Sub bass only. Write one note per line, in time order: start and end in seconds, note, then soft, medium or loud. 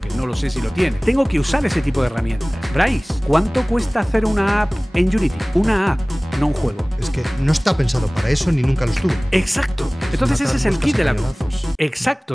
0.10 0.22 F#1 loud
0.45 0.55 F#1 medium
0.56 0.68 F#1 loud
0.91 1.02 F#1 medium
1.02 1.14 F#1 loud
1.37 1.48 F#1 medium
1.48 1.60 F#1 loud
1.84 1.94 F#1 medium
1.95 2.06 F#1 loud
2.30 2.40 F#1 medium
2.41 2.53 F#1 loud
2.76 2.86 F#1 medium
2.87 2.99 F#1 medium
3.22 3.32 F#1 medium
3.33 3.45 F#1 loud
3.68 3.79 F#1 medium
3.79 3.91 F#1 loud
4.14 4.25 F#1 medium
4.25 4.37 F#1 loud
4.61 4.71 F#1 medium
4.71 4.83 F#1 medium
5.07 5.17 F#1 medium
5.18 5.30 F#1 loud
5.53 5.63 F#1 medium
5.64 5.76 F#1 loud
5.99 6.09 F#1 medium
6.10 6.22 F#1 loud
6.45 6.55 F#1 medium
6.56 6.68 F#1 medium
6.91 7.02 F#1 medium
7.02 7.14 F#1 loud
7.37 7.48 F#1 medium
7.48 7.60 F#1 loud
7.84 7.94 F#1 medium
7.95 8.06 F#1 loud
8.30 8.40 F#1 medium
8.41 8.53 F#1 loud
8.76 8.86 F#1 medium
8.87 8.99 F#1 loud
9.22 9.32 F#1 medium
9.33 9.45 F#1 loud
9.68 9.79 F#1 medium
9.79 9.91 F#1 loud
10.14 10.25 F#1 medium
10.25 10.37 F#1 loud
10.60 10.71 F#1 medium
10.71 10.83 F#1 loud
11.07 11.17 F#1 medium
11.18 11.29 F#1 loud
11.53 11.63 F#1 medium
11.64 11.75 F#1 loud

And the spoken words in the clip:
que no lo sé si lo tiene. Tengo que usar ese tipo de herramientas. Bryce, ¿cuánto cuesta hacer una app en Unity? Una app no un juego. Es que no está pensado para eso ni nunca lo estuvo. Exacto. Entonces ese es el kit de la... Exacto.